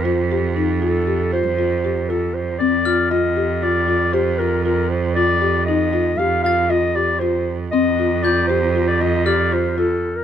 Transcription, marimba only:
X:1
M:5/4
L:1/8
Q:1/4=117
K:Cdor
V:1 name="Marimba"
F G E F G F F G F2 | C F F G F F G F F2 | F G E F G F F G F2 | C F F G F F G F F2 |]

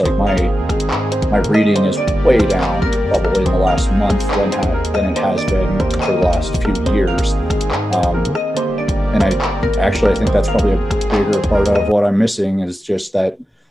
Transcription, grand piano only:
X:1
M:4/4
L:1/8
Q:1/4=141
K:Ablyd
V:1 name="Grand piano"
[Cc] [B,B]2 [A,A]2 [Cc] [B,B] z | [Cc] [Dd]2 [Cc]2 [B,B]2 [B,B] | [Cc] [B,B]2 [A,A]2 [Cc] [B,B] z | [Cc] [Dd]2 [Cc]4 [B,B] |
[Cc] [B,B]2 [A,A]2 [Cc] [B,B] z | [Cc] [Dd]2 [Cc]2 [B,B]2 [B,B] | [Cc] [B,B]2 [A,A]2 [Cc] [B,B] z |]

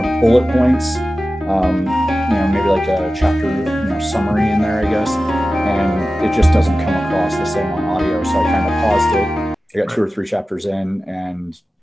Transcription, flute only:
X:1
M:7/8
L:1/8
Q:1/4=132
K:Ebmix
V:1 name="Flute"
g f a4 z | z b g a b g f | e2 d f a g f | g c' b g f e g- |
g f a4 z | z b g a b g f |]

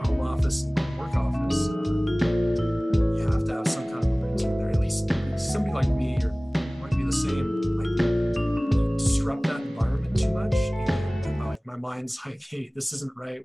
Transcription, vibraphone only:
X:1
M:4/4
L:1/16
Q:"Swing 16ths" 1/4=83
K:C#m
V:1 name="Vibraphone"
z6 B, C D3 ^E3 =E2- | E12- E2 z2 | z6 C D E3 ^E3 =D C- | C4- C z8 z3 |]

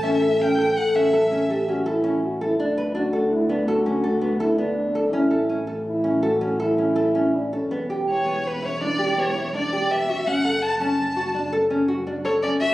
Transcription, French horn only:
X:1
M:7/4
L:1/16
Q:1/4=165
K:Edor
V:1 name="French horn"
A8 A4- A z3 G2 F2 E4 F2 E2 | D4 F4 E2 D2 F8 E2 D6 | E4- E z3 E4 F4 E8 D2 C2 | z24 z4 |
z24 z4 |]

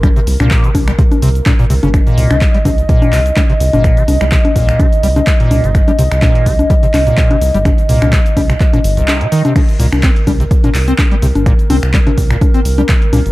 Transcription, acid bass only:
X:1
M:4/4
L:1/16
Q:"Swing 16ths" 1/4=126
K:Cm
V:1 name="Acid bass" clef=bass
G, C, z B,,2 C, z G, C, z C, z B,, B,, C, _D, | z B,,2 C, z G, C, z B,,2 C, z G, C, z B,,- | B,, C, z G, C, z B,,2 C, z G, C, z B,,2 C, | z G, C, z B,,2 C, z G, C, z B,,2 C, z G, |
C, z B,,2 C, z G, C, z B,, z C,,2 C, E, C, | z2 B,, z C z G, C, z B,, z C z G, C, z | B,, z C z G, C, z B,, z C z G, C, z B,, z |]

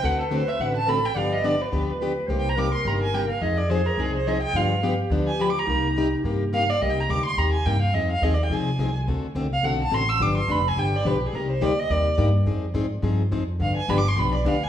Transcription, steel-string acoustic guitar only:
X:1
M:4/4
L:1/8
Q:"Swing" 1/4=212
K:Cm
V:1 name="Steel-string acoustic guitar"
[D,=A,C^F=A] z [D,A,CFA] z [D,A,CFA] z [D,A,CFA] z | [D,F,=B,DG] z [D,F,B,DG] z [D,F,B,DG] z [D,F,B,DG] z | [C,G,B,EG] z [C,G,B,EG] z [C,G,B,EG] z [C,G,B,EG] z | [F,CEA] z [F,CEA] z [F,CEA] z [F,CEA] z |
[D,F,=B,DG] z [D,F,B,DG] z [D,F,B,DG] z [D,F,B,DG] z | [C,G,B,EG] z [C,G,B,EG] z [C,G,B,EG] z [C,G,B,EG] z | [C,G,B,EG] z [C,G,B,EG] z [C,G,B,EG] z [C,G,B,EG] z | [F,CEA] z [F,CEA] z [F,CEA] z [F,CEA] z |
[D,=A,C^F=A] z [D,A,CFA] z [D,A,CFA] z [D,A,CFA] z | [D,F,=B,DG] z [D,F,B,DG] z [D,F,B,DG] z [D,F,B,DG] z | [C,G,B,EG] z [C,G,B,EG] z [C,G,B,EG] z [C,G,B,EG] z | [F,CEA] z [F,CEA] z [F,CEA] z [F,CEA] z |
[D,F,=B,DG] z [D,F,B,DG] z [D,F,B,DG] z [D,F,B,DG] z |]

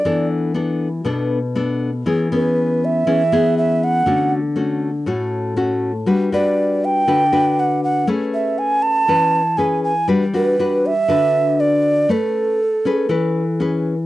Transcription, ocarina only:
X:1
M:4/4
L:1/8
Q:1/4=120
K:A
V:1 name="Ocarina"
d z6 z | z B2 e3 e f- | f z6 z | z d2 =g3 f f |
z e g a3 g g | z B2 e3 d2 | A6 z2 |]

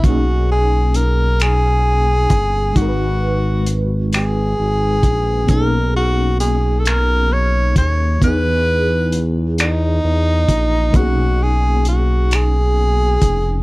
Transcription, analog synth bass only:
X:1
M:6/8
L:1/8
Q:3/8=44
K:B
V:1 name="Analog synth bass" clef=bass
B,,,4- B,,, =G,,, | G,,,4 G,,, A,,, | B,,,4- B,,, D,, | E,,4 E,, A,,, |
B,,,4- B,,, ^E,,, |]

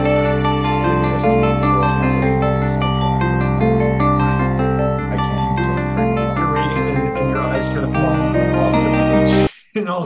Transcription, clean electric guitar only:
X:1
M:6/4
L:1/8
Q:1/4=152
K:Dphr
V:1 name="Clean electric guitar"
A D d F c D F A D c F C | A D d z c D F A D c F C | A D d z c D F A D c F C | F D B z G D E F D G E C |]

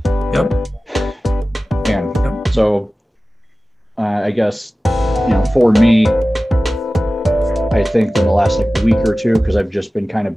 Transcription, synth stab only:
X:1
M:4/4
L:1/16
Q:1/4=100
K:Ador
V:1 name="Synth stab"
[B,DGB]3 [B,DGB] z2 [B,DGB] z [B,DGB] z2 [B,DGB]3 [B,DGB]2 | z16 | [CEAB]3 [CEAB] z2 [CEAB] z [CEAB] z2 [CEAB]3 [CEAB]2 | [CEAB]3 [CEAB] z2 [CEAB] z [CEAB] z2 [CEAB] z4 |]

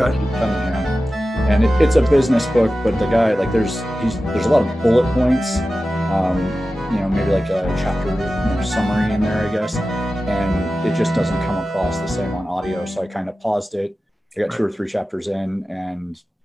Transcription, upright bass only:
X:1
M:4/4
L:1/16
Q:1/4=115
K:Em
V:1 name="Upright bass" clef=bass
C,,4- C,,3/2 z/2 C,,3/2 z2 z/2 C,,4- C,,3/2 z/2 | B,,,4- B,,,3/2 z/2 F,,,3/2 z2 z/2 B,,,4- B,,,/2 ^C,,/2 D,,/2 ^D,,/2 | E,,4- E,,3/2 z/2 B,,,3/2 z2 z/2 E,,4- E,,3/2 z/2 | F,,,4- F,,,3/2 z/2 ^C,,3/2 z2 z/2 F,,,4- F,,,/2 ^G,,,/2 A,,,/2 ^A,,,/2 |
B,,,4- B,,,3/2 z/2 F,,,3/2 z2 z/2 B,,,4- B,,,3/2 z/2 | E,,4- E,,3/2 z/2 B,,,3/2 z2 z/2 E,,3/2 z/2 B,,,3/2 z2 z/2 | E,,2 z12 z2 |]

